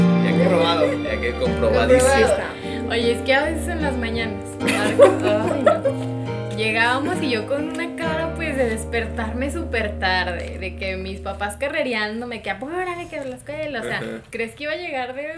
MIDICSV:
0, 0, Header, 1, 4, 480
1, 0, Start_track
1, 0, Key_signature, -3, "major"
1, 0, Tempo, 774194
1, 903, Time_signature, 4, 2, 24, 8
1, 2351, Tempo, 821918
1, 3791, Tempo, 879765
1, 4751, Tempo, 909091
1, 7508, End_track
2, 0, Start_track
2, 0, Title_t, "Tonewheel organ"
2, 0, Program_c, 0, 16
2, 0, Note_on_c, 0, 70, 72
2, 0, Note_on_c, 0, 77, 68
2, 0, Note_on_c, 0, 79, 60
2, 0, Note_on_c, 0, 86, 77
2, 873, Note_off_c, 0, 70, 0
2, 877, Note_off_c, 0, 79, 0
2, 883, Note_off_c, 0, 86, 0
2, 886, Note_off_c, 0, 77, 0
2, 7508, End_track
3, 0, Start_track
3, 0, Title_t, "Steel-string acoustic guitar"
3, 0, Program_c, 1, 25
3, 0, Note_on_c, 1, 46, 97
3, 0, Note_on_c, 1, 50, 89
3, 0, Note_on_c, 1, 53, 108
3, 0, Note_on_c, 1, 58, 94
3, 0, Note_on_c, 1, 62, 98
3, 0, Note_on_c, 1, 67, 112
3, 182, Note_off_c, 1, 67, 0
3, 186, Note_off_c, 1, 62, 0
3, 188, Note_off_c, 1, 58, 0
3, 189, Note_on_c, 1, 67, 60
3, 190, Note_off_c, 1, 46, 0
3, 191, Note_off_c, 1, 50, 0
3, 193, Note_off_c, 1, 53, 0
3, 194, Note_on_c, 1, 62, 56
3, 196, Note_on_c, 1, 58, 56
3, 200, Note_on_c, 1, 53, 55
3, 894, Note_off_c, 1, 53, 0
3, 897, Note_on_c, 1, 55, 77
3, 898, Note_on_c, 1, 51, 77
3, 899, Note_off_c, 1, 58, 0
3, 901, Note_off_c, 1, 62, 0
3, 902, Note_off_c, 1, 67, 0
3, 902, Note_on_c, 1, 58, 81
3, 903, Note_on_c, 1, 62, 82
3, 904, Note_on_c, 1, 67, 84
3, 1373, Note_off_c, 1, 55, 0
3, 1381, Note_off_c, 1, 62, 0
3, 1381, Note_off_c, 1, 67, 0
3, 1381, Note_on_c, 1, 55, 51
3, 1384, Note_off_c, 1, 58, 0
3, 1387, Note_on_c, 1, 58, 56
3, 1392, Note_on_c, 1, 62, 54
3, 1394, Note_on_c, 1, 67, 65
3, 1410, Note_off_c, 1, 51, 0
3, 1619, Note_off_c, 1, 67, 0
3, 1621, Note_off_c, 1, 55, 0
3, 1624, Note_off_c, 1, 58, 0
3, 1626, Note_off_c, 1, 62, 0
3, 1626, Note_on_c, 1, 67, 54
3, 1634, Note_on_c, 1, 62, 47
3, 1637, Note_on_c, 1, 58, 42
3, 1862, Note_off_c, 1, 58, 0
3, 1865, Note_off_c, 1, 67, 0
3, 1867, Note_off_c, 1, 62, 0
3, 1868, Note_on_c, 1, 55, 56
3, 1870, Note_on_c, 1, 58, 58
3, 1874, Note_on_c, 1, 62, 59
3, 1878, Note_on_c, 1, 67, 61
3, 2348, Note_off_c, 1, 55, 0
3, 2355, Note_off_c, 1, 62, 0
3, 2355, Note_on_c, 1, 55, 54
3, 2357, Note_off_c, 1, 58, 0
3, 2359, Note_off_c, 1, 67, 0
3, 2360, Note_on_c, 1, 58, 56
3, 2362, Note_on_c, 1, 62, 63
3, 2366, Note_on_c, 1, 67, 59
3, 2571, Note_off_c, 1, 67, 0
3, 2578, Note_off_c, 1, 62, 0
3, 2578, Note_on_c, 1, 67, 52
3, 2581, Note_off_c, 1, 58, 0
3, 2585, Note_on_c, 1, 62, 49
3, 2587, Note_off_c, 1, 55, 0
3, 2588, Note_on_c, 1, 58, 41
3, 2817, Note_off_c, 1, 67, 0
3, 2821, Note_off_c, 1, 58, 0
3, 2821, Note_off_c, 1, 62, 0
3, 2821, Note_on_c, 1, 56, 64
3, 2823, Note_on_c, 1, 60, 72
3, 2827, Note_on_c, 1, 63, 75
3, 2830, Note_on_c, 1, 70, 77
3, 3293, Note_off_c, 1, 56, 0
3, 3300, Note_on_c, 1, 56, 53
3, 3301, Note_off_c, 1, 60, 0
3, 3304, Note_off_c, 1, 63, 0
3, 3307, Note_on_c, 1, 60, 49
3, 3307, Note_on_c, 1, 63, 58
3, 3310, Note_off_c, 1, 70, 0
3, 3312, Note_on_c, 1, 70, 59
3, 3540, Note_off_c, 1, 70, 0
3, 3544, Note_off_c, 1, 56, 0
3, 3545, Note_off_c, 1, 63, 0
3, 3547, Note_on_c, 1, 70, 48
3, 3548, Note_off_c, 1, 60, 0
3, 3552, Note_on_c, 1, 63, 45
3, 3558, Note_on_c, 1, 60, 41
3, 3784, Note_off_c, 1, 60, 0
3, 3788, Note_off_c, 1, 63, 0
3, 3789, Note_on_c, 1, 56, 54
3, 3791, Note_on_c, 1, 60, 57
3, 3793, Note_off_c, 1, 70, 0
3, 3794, Note_on_c, 1, 63, 64
3, 3799, Note_on_c, 1, 70, 61
3, 4261, Note_off_c, 1, 56, 0
3, 4263, Note_off_c, 1, 60, 0
3, 4267, Note_on_c, 1, 56, 53
3, 4273, Note_on_c, 1, 60, 52
3, 4274, Note_off_c, 1, 63, 0
3, 4274, Note_off_c, 1, 70, 0
3, 4276, Note_on_c, 1, 63, 51
3, 4276, Note_on_c, 1, 70, 54
3, 4501, Note_off_c, 1, 70, 0
3, 4506, Note_off_c, 1, 63, 0
3, 4507, Note_off_c, 1, 56, 0
3, 4508, Note_on_c, 1, 70, 44
3, 4510, Note_off_c, 1, 60, 0
3, 4512, Note_on_c, 1, 63, 44
3, 4518, Note_on_c, 1, 60, 39
3, 4750, Note_on_c, 1, 51, 65
3, 4752, Note_off_c, 1, 70, 0
3, 4754, Note_off_c, 1, 63, 0
3, 4757, Note_off_c, 1, 60, 0
3, 4760, Note_on_c, 1, 55, 63
3, 4766, Note_on_c, 1, 58, 67
3, 4771, Note_on_c, 1, 62, 68
3, 4778, Note_on_c, 1, 67, 68
3, 6802, Note_off_c, 1, 51, 0
3, 6812, Note_off_c, 1, 55, 0
3, 6818, Note_off_c, 1, 58, 0
3, 6823, Note_off_c, 1, 62, 0
3, 6830, Note_off_c, 1, 67, 0
3, 7508, End_track
4, 0, Start_track
4, 0, Title_t, "Bass clarinet"
4, 0, Program_c, 2, 71
4, 190, Note_on_c, 2, 43, 95
4, 640, Note_off_c, 2, 43, 0
4, 664, Note_on_c, 2, 38, 92
4, 883, Note_off_c, 2, 38, 0
4, 901, Note_on_c, 2, 39, 89
4, 1426, Note_off_c, 2, 39, 0
4, 1618, Note_on_c, 2, 41, 73
4, 2080, Note_off_c, 2, 41, 0
4, 2112, Note_on_c, 2, 39, 77
4, 2564, Note_off_c, 2, 39, 0
4, 2590, Note_on_c, 2, 43, 72
4, 2804, Note_off_c, 2, 43, 0
4, 2824, Note_on_c, 2, 44, 97
4, 3522, Note_off_c, 2, 44, 0
4, 3549, Note_on_c, 2, 46, 76
4, 4006, Note_off_c, 2, 46, 0
4, 4032, Note_on_c, 2, 44, 79
4, 4559, Note_off_c, 2, 44, 0
4, 4752, Note_on_c, 2, 39, 76
4, 6783, Note_off_c, 2, 39, 0
4, 7508, End_track
0, 0, End_of_file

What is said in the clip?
Ya comprobado. ya que comprobadísimo. Oye, es que a veces en las mañanas, ay, no Llegábamos y yo con una cara pues de despertarme súper tarde, de que mis papás carrereándome, que apúrale que a la escuela, o sea, ¿crees que iba a llegar de